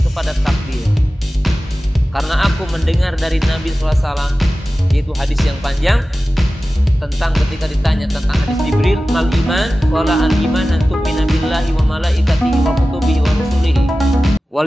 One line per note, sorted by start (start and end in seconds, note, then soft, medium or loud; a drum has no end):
0.23 0.33 G#1 medium
0.23 open hi-hat loud
0.36 0.45 G#1 medium
0.36 closed hi-hat medium
0.48 kick loud
0.48 snare loud
0.48 closed hi-hat medium
0.72 0.82 G#1 medium
0.72 open hi-hat loud
0.85 0.94 G#2 medium
0.85 closed hi-hat medium
0.97 kick loud
0.97 closed hi-hat medium
1.22 1.31 G#1 medium
1.22 open hi-hat loud
1.34 1.43 G#1 medium
1.34 closed hi-hat medium
1.46 kick loud
1.46 snare loud
1.46 closed hi-hat medium
1.71 1.80 G#1 medium
1.71 open hi-hat loud
1.84 1.92 G#1 medium
1.84 closed hi-hat medium
1.95 kick loud
1.95 closed hi-hat medium
2.20 2.30 G#1 medium
2.20 open hi-hat loud
2.33 2.42 G#1 medium
2.33 closed hi-hat medium
2.44 kick loud
2.44 snare loud
2.44 closed hi-hat medium
2.69 2.79 G#1 loud
2.69 open hi-hat loud
2.82 2.91 D#2 medium
2.82 closed hi-hat medium
2.94 kick loud
2.94 closed hi-hat medium
3.18 3.28 G#1 medium
3.18 open hi-hat loud
3.31 3.40 G#1 medium
3.31 closed hi-hat medium
3.43 kick loud
3.43 snare loud
3.43 closed hi-hat medium
3.56 snare soft
3.67 3.77 F#1 medium
3.67 open hi-hat loud
3.80 3.89 F#1 medium
3.80 closed hi-hat medium
3.92 kick loud
3.92 closed hi-hat medium
4.17 4.26 F#1 medium
4.17 open hi-hat loud
4.30 4.38 F#1 medium
4.30 closed hi-hat medium
4.41 kick loud
4.41 snare loud
4.41 closed hi-hat medium
4.66 4.75 F#1 medium
4.66 open hi-hat loud
4.79 4.87 F#2 medium
4.79 closed hi-hat medium
4.90 kick loud
4.90 closed hi-hat medium
5.15 5.25 F#1 loud
5.15 open hi-hat loud
5.28 5.37 F#1 medium
5.28 closed hi-hat soft
5.39 kick loud
5.39 snare loud
5.39 closed hi-hat medium
5.64 5.74 F#1 loud
5.64 open hi-hat loud
5.77 5.86 F#1 medium
5.77 closed hi-hat medium
5.89 kick loud
5.89 closed hi-hat medium
6.02 closed hi-hat soft
6.13 6.23 F#1 loud
6.13 open hi-hat loud
6.26 6.35 F#1 medium
6.26 closed hi-hat soft
6.38 kick loud
6.38 snare loud
6.38 closed hi-hat medium
6.63 6.72 F#1 medium
6.63 open hi-hat loud
6.76 6.84 C#2 medium
6.76 closed hi-hat soft
6.87 kick loud
6.87 closed hi-hat medium
7.12 7.21 F#1 loud
7.12 open hi-hat loud
7.25 7.33 F#1 medium
7.25 closed hi-hat soft
7.36 kick loud
7.36 snare loud
7.36 closed hi-hat medium
7.49 snare soft
7.61 7.71 G#1 medium
7.61 open hi-hat loud
7.74 7.83 G#1 medium
7.74 closed hi-hat medium
7.85 7.95 G#3 medium
7.85 kick loud
7.85 closed hi-hat medium
8.10 8.20 G#1 medium
8.10 open hi-hat loud
8.23 8.32 G#1 medium
8.23 closed hi-hat soft
8.35 kick loud
8.35 snare loud
8.35 closed hi-hat medium
8.48 8.52 B3 loud
8.59 8.69 G#1 medium
8.59 8.65 D#4 medium
8.59 open hi-hat loud
8.72 8.81 G#2 medium
8.72 8.80 G#4 loud
8.72 closed hi-hat medium
8.84 8.89 D#4 medium
8.84 kick loud
8.84 closed hi-hat medium
9.08 9.18 G#1 loud
9.08 9.17 B3 medium
9.08 open hi-hat loud
9.21 9.30 G#1 medium
9.21 closed hi-hat soft
9.33 9.38 G#3 loud
9.33 kick loud
9.33 snare loud
9.33 closed hi-hat medium
9.46 9.54 B3 loud
9.58 9.67 G#1 medium
9.58 open hi-hat loud
9.71 9.79 G#1 medium
9.71 closed hi-hat medium
9.82 9.88 D#4 medium
9.82 kick loud
9.82 closed hi-hat medium
9.95 10.03 G#4 loud
10.07 10.16 G#1 medium
10.07 10.19 D#4 loud
10.07 open hi-hat loud
10.20 10.28 G#1 medium
10.20 10.28 B3 medium
10.20 closed hi-hat medium
10.31 10.37 G#3 loud
10.31 kick loud
10.31 snare loud
10.31 closed hi-hat medium
10.44 10.52 B3 loud
10.56 10.66 G#1 medium
10.56 open hi-hat loud
10.69 10.78 D#2 medium
10.69 closed hi-hat medium
10.81 10.86 D#4 medium
10.81 kick loud
10.81 closed hi-hat medium
10.94 11.05 G#4 loud
11.05 11.15 G#1 medium
11.05 11.18 D#4 loud
11.05 open hi-hat loud
11.18 11.27 G#1 medium
11.18 closed hi-hat medium
11.30 kick loud
11.30 snare loud
11.30 closed hi-hat medium
11.43 11.54 B3 medium
11.43 snare soft
11.54 11.64 F#1 medium
11.54 open hi-hat loud
11.67 11.76 F#1 medium
11.67 closed hi-hat medium
11.79 11.88 G#3 medium
11.79 kick loud
11.79 closed hi-hat medium
12.04 12.13 C#2 loud
12.04 open hi-hat loud
12.17 12.25 C#2 medium
12.17 closed hi-hat medium
12.28 kick loud
12.28 snare loud
12.28 closed hi-hat medium
12.41 12.46 B3 loud
12.53 12.62 C#2 medium
12.53 12.58 C#4 medium
12.53 open hi-hat loud
12.66 12.74 G#1 medium
12.66 12.74 E4 loud
12.66 closed hi-hat medium
12.77 12.83 C#4 medium
12.77 kick loud
12.77 closed hi-hat medium
13.02 13.12 C#2 loud
13.02 13.11 B3 medium
13.02 open hi-hat loud
13.15 13.23 C#2 medium
13.15 closed hi-hat medium
13.26 13.32 G#3 loud
13.26 kick loud
13.26 snare loud
13.26 closed hi-hat medium
13.39 13.47 B3 loud
13.51 13.61 C#2 loud
13.51 open hi-hat loud
13.64 13.73 C#2 medium
13.64 closed hi-hat medium
13.76 13.81 C#4 medium
13.76 kick loud
13.76 closed hi-hat medium
13.89 13.97 E4 loud
13.89 closed hi-hat soft
14.00 14.10 C#2 loud
14.00 14.13 C#4 loud
14.00 open hi-hat loud
14.13 14.22 C#2 medium
14.13 14.21 B3 medium
14.13 closed hi-hat medium
14.25 14.30 G#3 loud
14.25 kick loud
14.25 snare loud
14.25 closed hi-hat medium